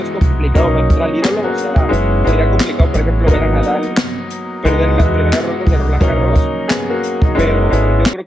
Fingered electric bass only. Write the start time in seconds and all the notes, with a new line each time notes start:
0.21 C2
0.56 B1
1.92 F#1
2.26 G#1
2.94 A1
3.28 G#1
4.65 C#2
5.00 E2
5.67 C2
6.01 B1
7.38 F#1
7.72 G#1